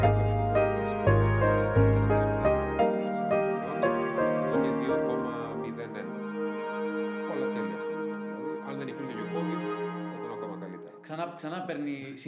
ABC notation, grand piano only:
X:1
M:4/4
L:1/16
Q:1/4=83
K:Fm
V:1 name="Grand piano"
[Af]3 [Ge]3 [Fd]2 [Ec]2 [DB]2 [EA]2 [Ge]2 | [Bf]3 [Ge]3 [Fd]2 [Ec]2 [DB]2 [EB]3 z | z16 | z16 |]
V:2 name="Grand piano"
[A,B,E]6 z8 z2 | [G,B,E]16 | z16 | z16 |]